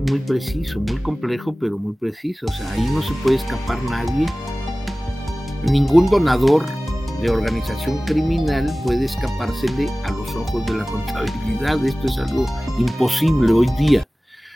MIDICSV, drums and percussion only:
0, 0, Header, 1, 2, 480
1, 0, Start_track
1, 0, Key_signature, -2, "minor"
1, 0, Tempo, 400000
1, 1051, Time_signature, 4, 2, 24, 8
1, 16841, End_track
2, 0, Start_track
2, 0, Title_t, "Drums"
2, 91, Note_on_c, 9, 26, 93
2, 91, Note_on_c, 9, 38, 111
2, 92, Note_on_c, 9, 42, 92
2, 211, Note_off_c, 9, 26, 0
2, 211, Note_off_c, 9, 38, 0
2, 212, Note_off_c, 9, 42, 0
2, 330, Note_on_c, 9, 42, 78
2, 450, Note_off_c, 9, 42, 0
2, 570, Note_on_c, 9, 36, 105
2, 572, Note_on_c, 9, 42, 71
2, 690, Note_off_c, 9, 36, 0
2, 692, Note_off_c, 9, 42, 0
2, 814, Note_on_c, 9, 42, 78
2, 934, Note_off_c, 9, 42, 0
2, 1051, Note_on_c, 9, 36, 112
2, 1051, Note_on_c, 9, 38, 92
2, 1171, Note_off_c, 9, 36, 0
2, 1171, Note_off_c, 9, 38, 0
2, 2970, Note_on_c, 9, 42, 94
2, 2971, Note_on_c, 9, 36, 123
2, 2971, Note_on_c, 9, 49, 106
2, 3090, Note_off_c, 9, 42, 0
2, 3091, Note_off_c, 9, 36, 0
2, 3091, Note_off_c, 9, 49, 0
2, 3216, Note_on_c, 9, 42, 84
2, 3332, Note_on_c, 9, 36, 108
2, 3336, Note_off_c, 9, 42, 0
2, 3449, Note_on_c, 9, 42, 81
2, 3452, Note_off_c, 9, 36, 0
2, 3569, Note_off_c, 9, 42, 0
2, 3691, Note_on_c, 9, 36, 95
2, 3811, Note_off_c, 9, 36, 0
2, 3931, Note_on_c, 9, 26, 96
2, 3931, Note_on_c, 9, 38, 121
2, 3932, Note_on_c, 9, 42, 94
2, 4051, Note_off_c, 9, 26, 0
2, 4051, Note_off_c, 9, 38, 0
2, 4052, Note_off_c, 9, 42, 0
2, 4171, Note_on_c, 9, 42, 80
2, 4291, Note_off_c, 9, 42, 0
2, 4411, Note_on_c, 9, 36, 108
2, 4414, Note_on_c, 9, 42, 74
2, 4531, Note_off_c, 9, 36, 0
2, 4534, Note_off_c, 9, 42, 0
2, 4655, Note_on_c, 9, 42, 80
2, 4775, Note_off_c, 9, 42, 0
2, 4891, Note_on_c, 9, 42, 93
2, 4892, Note_on_c, 9, 36, 119
2, 5011, Note_off_c, 9, 42, 0
2, 5012, Note_off_c, 9, 36, 0
2, 5131, Note_on_c, 9, 36, 93
2, 5132, Note_on_c, 9, 26, 82
2, 5132, Note_on_c, 9, 38, 98
2, 5136, Note_on_c, 9, 42, 87
2, 5251, Note_off_c, 9, 36, 0
2, 5252, Note_off_c, 9, 26, 0
2, 5252, Note_off_c, 9, 38, 0
2, 5256, Note_off_c, 9, 42, 0
2, 5369, Note_on_c, 9, 42, 82
2, 5489, Note_off_c, 9, 42, 0
2, 5850, Note_on_c, 9, 38, 118
2, 5851, Note_on_c, 9, 26, 99
2, 5852, Note_on_c, 9, 42, 94
2, 5970, Note_off_c, 9, 38, 0
2, 5971, Note_off_c, 9, 26, 0
2, 5972, Note_off_c, 9, 42, 0
2, 6091, Note_on_c, 9, 36, 102
2, 6211, Note_off_c, 9, 36, 0
2, 6330, Note_on_c, 9, 36, 109
2, 6333, Note_on_c, 9, 42, 72
2, 6450, Note_off_c, 9, 36, 0
2, 6453, Note_off_c, 9, 42, 0
2, 6574, Note_on_c, 9, 42, 85
2, 6694, Note_off_c, 9, 42, 0
2, 6810, Note_on_c, 9, 42, 97
2, 6811, Note_on_c, 9, 36, 122
2, 6930, Note_off_c, 9, 42, 0
2, 6931, Note_off_c, 9, 36, 0
2, 7056, Note_on_c, 9, 42, 87
2, 7172, Note_on_c, 9, 36, 108
2, 7176, Note_off_c, 9, 42, 0
2, 7288, Note_on_c, 9, 42, 80
2, 7292, Note_off_c, 9, 36, 0
2, 7408, Note_off_c, 9, 42, 0
2, 7531, Note_on_c, 9, 36, 95
2, 7651, Note_off_c, 9, 36, 0
2, 7769, Note_on_c, 9, 38, 115
2, 7770, Note_on_c, 9, 26, 98
2, 7771, Note_on_c, 9, 42, 90
2, 7889, Note_off_c, 9, 38, 0
2, 7890, Note_off_c, 9, 26, 0
2, 7891, Note_off_c, 9, 42, 0
2, 8010, Note_on_c, 9, 42, 84
2, 8130, Note_off_c, 9, 42, 0
2, 8250, Note_on_c, 9, 36, 107
2, 8252, Note_on_c, 9, 42, 71
2, 8370, Note_off_c, 9, 36, 0
2, 8372, Note_off_c, 9, 42, 0
2, 8494, Note_on_c, 9, 42, 78
2, 8614, Note_off_c, 9, 42, 0
2, 8730, Note_on_c, 9, 42, 91
2, 8731, Note_on_c, 9, 36, 118
2, 8850, Note_off_c, 9, 42, 0
2, 8851, Note_off_c, 9, 36, 0
2, 8971, Note_on_c, 9, 36, 94
2, 8971, Note_on_c, 9, 38, 99
2, 8972, Note_on_c, 9, 26, 78
2, 8975, Note_on_c, 9, 42, 84
2, 9091, Note_off_c, 9, 36, 0
2, 9091, Note_off_c, 9, 38, 0
2, 9092, Note_off_c, 9, 26, 0
2, 9095, Note_off_c, 9, 42, 0
2, 9209, Note_on_c, 9, 42, 80
2, 9329, Note_off_c, 9, 42, 0
2, 9689, Note_on_c, 9, 26, 96
2, 9689, Note_on_c, 9, 38, 121
2, 9690, Note_on_c, 9, 42, 93
2, 9809, Note_off_c, 9, 26, 0
2, 9809, Note_off_c, 9, 38, 0
2, 9810, Note_off_c, 9, 42, 0
2, 9931, Note_on_c, 9, 36, 105
2, 10051, Note_off_c, 9, 36, 0
2, 10170, Note_on_c, 9, 36, 108
2, 10172, Note_on_c, 9, 42, 76
2, 10290, Note_off_c, 9, 36, 0
2, 10292, Note_off_c, 9, 42, 0
2, 10414, Note_on_c, 9, 46, 83
2, 10534, Note_off_c, 9, 46, 0
2, 10650, Note_on_c, 9, 42, 91
2, 10651, Note_on_c, 9, 36, 117
2, 10770, Note_off_c, 9, 42, 0
2, 10771, Note_off_c, 9, 36, 0
2, 10895, Note_on_c, 9, 42, 86
2, 11012, Note_on_c, 9, 36, 107
2, 11015, Note_off_c, 9, 42, 0
2, 11128, Note_on_c, 9, 42, 81
2, 11132, Note_off_c, 9, 36, 0
2, 11248, Note_off_c, 9, 42, 0
2, 11371, Note_on_c, 9, 36, 93
2, 11491, Note_off_c, 9, 36, 0
2, 11610, Note_on_c, 9, 26, 96
2, 11610, Note_on_c, 9, 38, 119
2, 11611, Note_on_c, 9, 42, 92
2, 11730, Note_off_c, 9, 26, 0
2, 11730, Note_off_c, 9, 38, 0
2, 11731, Note_off_c, 9, 42, 0
2, 11850, Note_on_c, 9, 42, 82
2, 11970, Note_off_c, 9, 42, 0
2, 12090, Note_on_c, 9, 36, 107
2, 12093, Note_on_c, 9, 42, 76
2, 12210, Note_off_c, 9, 36, 0
2, 12213, Note_off_c, 9, 42, 0
2, 12333, Note_on_c, 9, 42, 79
2, 12453, Note_off_c, 9, 42, 0
2, 12570, Note_on_c, 9, 42, 96
2, 12571, Note_on_c, 9, 36, 124
2, 12690, Note_off_c, 9, 42, 0
2, 12691, Note_off_c, 9, 36, 0
2, 12811, Note_on_c, 9, 26, 81
2, 12811, Note_on_c, 9, 36, 92
2, 12811, Note_on_c, 9, 38, 104
2, 12815, Note_on_c, 9, 42, 85
2, 12931, Note_off_c, 9, 26, 0
2, 12931, Note_off_c, 9, 36, 0
2, 12931, Note_off_c, 9, 38, 0
2, 12935, Note_off_c, 9, 42, 0
2, 13049, Note_on_c, 9, 42, 81
2, 13169, Note_off_c, 9, 42, 0
2, 13529, Note_on_c, 9, 38, 121
2, 13530, Note_on_c, 9, 26, 94
2, 13530, Note_on_c, 9, 42, 89
2, 13649, Note_off_c, 9, 38, 0
2, 13650, Note_off_c, 9, 26, 0
2, 13650, Note_off_c, 9, 42, 0
2, 13771, Note_on_c, 9, 36, 106
2, 13891, Note_off_c, 9, 36, 0
2, 14010, Note_on_c, 9, 36, 108
2, 14012, Note_on_c, 9, 42, 73
2, 14130, Note_off_c, 9, 36, 0
2, 14132, Note_off_c, 9, 42, 0
2, 14255, Note_on_c, 9, 42, 86
2, 14375, Note_off_c, 9, 42, 0
2, 14491, Note_on_c, 9, 42, 97
2, 14492, Note_on_c, 9, 36, 123
2, 14611, Note_off_c, 9, 42, 0
2, 14612, Note_off_c, 9, 36, 0
2, 14736, Note_on_c, 9, 42, 84
2, 14852, Note_on_c, 9, 36, 108
2, 14856, Note_off_c, 9, 42, 0
2, 14968, Note_on_c, 9, 42, 79
2, 14972, Note_off_c, 9, 36, 0
2, 15088, Note_off_c, 9, 42, 0
2, 15211, Note_on_c, 9, 36, 96
2, 15331, Note_off_c, 9, 36, 0
2, 15451, Note_on_c, 9, 26, 95
2, 15451, Note_on_c, 9, 38, 122
2, 15452, Note_on_c, 9, 42, 96
2, 15571, Note_off_c, 9, 26, 0
2, 15571, Note_off_c, 9, 38, 0
2, 15572, Note_off_c, 9, 42, 0
2, 15691, Note_on_c, 9, 42, 84
2, 15811, Note_off_c, 9, 42, 0
2, 15930, Note_on_c, 9, 36, 105
2, 15933, Note_on_c, 9, 42, 74
2, 16050, Note_off_c, 9, 36, 0
2, 16053, Note_off_c, 9, 42, 0
2, 16175, Note_on_c, 9, 42, 82
2, 16295, Note_off_c, 9, 42, 0
2, 16410, Note_on_c, 9, 42, 91
2, 16411, Note_on_c, 9, 36, 123
2, 16530, Note_off_c, 9, 42, 0
2, 16531, Note_off_c, 9, 36, 0
2, 16651, Note_on_c, 9, 26, 78
2, 16651, Note_on_c, 9, 36, 95
2, 16651, Note_on_c, 9, 38, 102
2, 16655, Note_on_c, 9, 42, 85
2, 16771, Note_off_c, 9, 26, 0
2, 16771, Note_off_c, 9, 36, 0
2, 16771, Note_off_c, 9, 38, 0
2, 16775, Note_off_c, 9, 42, 0
2, 16841, End_track
0, 0, End_of_file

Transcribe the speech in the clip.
muy preciso, muy complejo, pero muy preciso, o sea, ahí no se puede escapar nadie, ningún donador de organización criminal puede escapársele a los ojos de la contabilidad. Esto es algo imposible hoy día.